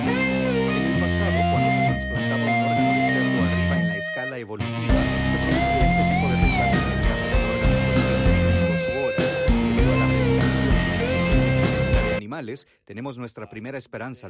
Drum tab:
HH |--------|--------|o-o-o-o-|o-o-o-o-|
SD |--------|--------|--o---o-|--o---o-|
BD |--------|--------|o--o-o-o|oo-o---o|

HH |o-o-o-o-|
SD |--o---o-|
BD |o--o-o-o|